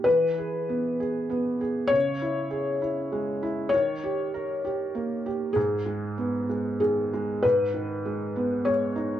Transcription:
<<
  \new Staff \with { instrumentName = "Felt piano" } { \time 3/4 \key gis \minor \tempo 4 = 98 b'2. | cis''2. | cis''2. | gis'2 gis'4 |
b'2 cis''4 | }
  \new Staff \with { instrumentName = "Felt piano" } { \time 3/4 \key gis \minor e8 gis'8 b8 gis'8 b8 gis'8 | cis8 e'8 gis'8 e'8 gis8 e'8 | dis8 g'8 ais'8 g'8 ais8 g'8 | gis,8 gis8 b8 gis8 dis8 gis8 |
gis,8 dis8 gis8 b8 gis8 dis'8 | }
>>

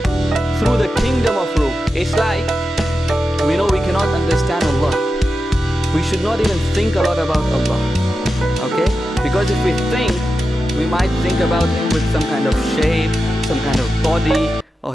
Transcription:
<<
  \new Staff \with { instrumentName = "Upright piano" } { \time 12/8 \key e \minor \tempo 4. = 66 r8 <b' dis'' e''>8 <a' d''>8 <g' b'>8 <b' e''>4 r8 <b' dis'' e''>8 <b' e''>8 <b' e''>8 <a' d''>8 <a' d''>8 | <a' d''>8 <g' b'>8 <g' b'>8 <g' b'>8 <g' b'>2. r8 <cis'' d''>8~ | <cis'' d''>4.~ <cis'' d''>16 b'8 a'8. <fis' b'>2 r4 | r1 r4. <cis'' d''>8 | }
  \new Staff \with { instrumentName = "Upright piano" } { \time 12/8 \key e \minor <g d' fis'>1. | <g d' fis'>1. | <fis a dis'>1. | <g b c'>2~ <g b c'>8 <g b c'>8 r2. | }
  \new Staff \with { instrumentName = "Tonewheel organ" } { \time 12/8 \key e \minor <d' e' b'>1. | <d' e' b'>1. | <a dis' fis' b'>1. | <a e' a' g''>1. | }
  \new Staff \with { instrumentName = "Analog synth pad" } { \clef bass \time 12/8 \key e \minor << { r1. | r1. | <a b>1. | g2. fis'2. | } \\ { r1. | r1. | dis1. | c1. | } >> }
  \new Staff \with { instrumentName = "Fingered electric bass" } { \clef bass \time 12/8 \key e \minor e,,4 b,,16 r16 e,,8 r4 e,,4. e,,4. | e,,4 b,,16 r16 e,,8 r4 e,,4. e,,4. | b,,4 fis,16 r16 b,,8 r4 b,,4. b,,4. | a,,4 e,16 r16 a,,8 r4 a,,4. a,,4. | }
  \new DrumStaff \with { instrumentName = "Drums" } \drummode { \time 12/8 <bd cymr>8 cymr8 cymr8 <cymr sn>8 cymr8 <bd cymr>8 <bd cymr>8 cymr8 cymr8 <cymr sn>8 cymr8 cymr8 | <bd cymr>8 cymr8 cymr8 <cymr sn>8 cymr8 <bd cymr>8 <bd cymr>8 cymr8 cymr8 <cymr sn>8 cymr8 cymr8 | <bd cymr>8 cymr8 cymr8 <cymr sn>8 cymr8 <bd cymr sn>8 <bd cymr>8 cymr8 cymr8 <cymr sn>8 cymr8 cymr8 | <bd cymr>8 cymr8 cymr8 <cymr sn>8 cymr8 <bd cymr>8 <bd cymr>8 cymr8 cymr8 <cymr sn>8 cymr8 cymr8 | }
>>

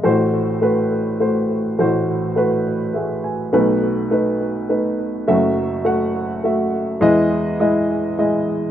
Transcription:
<<
  \new Staff \with { instrumentName = "Upright piano" } { \time 3/4 \key a \lydian \tempo 4 = 103 << { r2. | r2 e''8 gis''8 | r2. | r2. |
r2. | } \\ { <a fis' c''>8. r16 <a fis' b'>8. r16 <a fis' c''>8. r16 | <a fis' c''>8. r16 <a fis' b'>8. r16 <a fis' gis'>8. r16 | <a dis' b'>8. r16 <a dis' b'>8. r16 <a dis' b'>8. r16 | <a fis' e''>8. r16 <a fis' fis''>8. r16 <a fis' e''>8. r16 |
<gis e' dis''>8. r16 <gis e' dis''>8. r16 <gis e' dis''>8. r16 | } >> }
  \new Staff \with { instrumentName = "Upright piano" } { \clef bass \time 3/4 \key a \lydian <a,, a,>2. | <a,, a,>2. | <b,, b,>2. | <fis,, fis,>2. |
<e, e>2. | }
>>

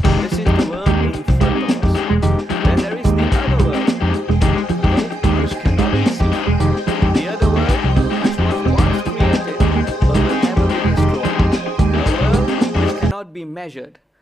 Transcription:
<<
  \new Staff \with { instrumentName = "String machine" } { \time 4/4 \key f \minor \tempo 4 = 110 <aes' c'' ees'' g''>1~ | <aes' c'' ees'' g''>1~ | <aes' c'' ees'' g''>1~ | <aes' c'' ees'' g''>1~ |
<aes' c'' ees'' g''>1~ | <aes' c'' ees'' g''>1 | }
  \new Staff \with { instrumentName = "Overdriven electric guitar" } { \time 4/4 \key f \minor <aes ees' g'>16 r8 <aes ees' g'>16 r8 <aes ees' g'>16 r8. <aes ees' g'>16 <aes ees' aes'>16 r8 <aes ees' g'>16 r16 | r8 <aes ees' g'>16 r4 <aes ees' g'>16 <aes ees' g'>16 r8 <aes ees' g'>16 r16 <aes ees' g'>16 r8 | <aes ees' g'>16 r8 <aes ees' g'>16 r8 <aes ees' g'>16 r8. <aes ees' g'>16 <aes ees' aes'>16 r8 <aes ees' g'>16 r16 | r8 <aes ees' g'>16 r4 <aes ees' g'>16 <aes ees' g'>16 r8 <aes ees' g'>16 r16 <aes ees' g'>16 r8 |
<aes ees' g'>16 r8 <aes ees' g'>16 r8 <aes ees' g'>16 r8. <aes ees' g'>16 <aes ees' aes'>16 r8 <aes ees' g'>16 r16 | r8 <aes ees' g'>16 r4 <aes ees' g'>16 <aes ees' g'>16 r8 <aes ees' g'>16 r16 <aes ees' g'>16 r8 | }
  \new Staff \with { instrumentName = "Tine electric piano" } { \time 4/4 \key f \minor <aes ees' g'>16 r16 f16 <aes ees' g'>16 f16 r16 <aes ees' g'>16 <ees' g'>16 <ees' g'>16 f16 <aes ees' g'>16 r16 f16 <aes ees' g'>16 <ees' g'>16 r16 | <aes ees' g'>16 r16 f16 <aes ees' g'>16 f16 r16 <aes ees' g'>16 <ees' g'>16 <ees' g'>16 f16 <aes ees' g'>16 r16 f16 <aes ees' g'>16 <ees' g'>16 r16 | <aes ees' g'>16 r16 f16 <aes ees' g'>16 f16 r16 <aes ees' g'>16 <ees' g'>16 <ees' g'>16 f16 <aes ees' g'>16 r16 f16 <aes ees' g'>16 <ees' g'>16 r16 | <aes ees' g'>16 r16 f16 <aes ees' g'>16 f16 r16 <aes ees' g'>16 <ees' g'>16 <ees' g'>16 f16 <aes ees' g'>16 r16 <ees' g'>16 f16 <aes ees' g'>16 r16 |
<aes ees' g'>16 r16 f16 <aes ees' g'>16 f16 r16 <aes ees' g'>16 <ees' g'>16 <ees' g'>16 f16 <aes ees' g'>16 r16 f16 <aes ees' g'>16 <ees' g'>16 r16 | <aes ees' g'>16 r16 f16 <aes ees' g'>16 f16 r16 <aes ees' g'>16 <ees' g'>16 <ees' g'>16 f16 <aes ees' g'>16 r16 f16 <aes ees' g'>16 <ees' g'>16 r16 | }
  \new Staff \with { instrumentName = "Clean electric guitar" } { \clef bass \time 4/4 \key f \minor ees16 r16 f16 r8. aes16 bes16 r8 aes16 c'16 bes16 r8 aes16 | ees16 r16 f16 r8. aes16 bes16 r8 aes16 c'16 bes16 r8 aes16 | ees16 r16 f16 r8. aes16 bes16 r8 aes16 c'16 bes16 r8 aes16 | ees16 r16 f16 r8. aes16 bes16 r8 c'16 aes16 aes16 r8 c'16 |
ees16 r16 f16 r8. aes16 bes16 r8 aes16 c'16 bes16 r8 aes16 | ees16 r16 f16 r8. aes16 bes16 r8 aes16 c'16 bes16 r8 aes16 | }
  \new Staff \with { instrumentName = "Fingered electric bass" } { \clef bass \time 4/4 \key f \minor f,,16 r8 f,16 r8 ees,8 r16 c,8 r8 f,16 r16 e,,16 | f,,16 r8 f,16 r8 ees,8 r16 c,8 r8 f,16 r16 e,,16 | f,,16 r8 f,16 r8 ees,8 r16 f,16 r16 aes,16 r16 f,16 r16 e,,16 | f,,16 r8 f,16 r8 ees,8 r16 c,8 r8 f,16 r16 e,,16 |
f,,16 r8 f,16 r8 ees,8 r16 c,8 r8 f,16 r16 e,,16 | f,,16 r8 f,16 r8 ees,8 r16 c,8 r8 f,16 r16 e,,16 | }
  \new DrumStaff \with { instrumentName = "Drums" } \drummode { \time 4/4 <cymc bd>16 sn16 hh16 bd16 <hh sn>8 <hh bd>8 hh16 <bd sn>16 <hh bd>8 <hh sn>16 <bd sn>16 <hh sn>8 | hh16 sn16 hh16 bd16 <hh sn>8 <hh bd>8 <hh bd>8 <hh bd>16 <hh sn>16 <hh sn>8 hh16 sn16 | <hh bd>16 sn16 hh16 bd16 <hh sn>16 hh16 <hh bd>8 hh16 <bd sn>16 <hh bd>16 sn16 <hh sn>16 <bd sn>16 <hh sn>8 | hh16 sn16 hh16 bd16 <hh sn>8 <hh bd>8 <hh bd>8 <hho bd>16 sn16 <hh sn>8 hh16 sn16 |
<hh bd>16 sn16 hh16 bd16 <hh sn>16 hh16 <hh bd>8 hh16 <bd sn>16 <hh bd>16 <hh sn>16 <hh sn>16 <bd sn>16 <hh sn>8 | hh16 sn16 hh16 bd16 <hh sn>8 <hh bd>8 <hh bd>8 <hh bd>16 <hh sn>16 <hh sn>8 hh16 sn16 | }
>>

